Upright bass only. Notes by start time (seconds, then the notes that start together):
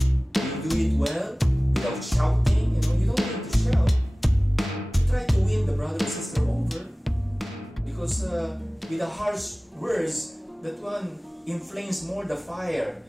Already playing: C2
0.71 D2
1.42 C2
2.12 A#1
2.47 A1
3.53 A1
4.24 G1
4.94 F1
5.29 G1
6.37 A#1
7.07 G1
7.76 A1
8.11 D2
9.18 D2
9.89 C2